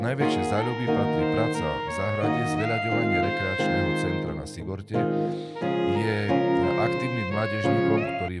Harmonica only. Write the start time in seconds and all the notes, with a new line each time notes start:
0.21 C#4 F4 G#4
0.55 A#4
1.21 C5
1.55 A#4
1.88 C#5
2.22 D#5
2.56 F5
3.24 C5
5.56 A#4
5.62 G#4
5.96 A#4
6.63 C5
7.31 C#5
7.97 F5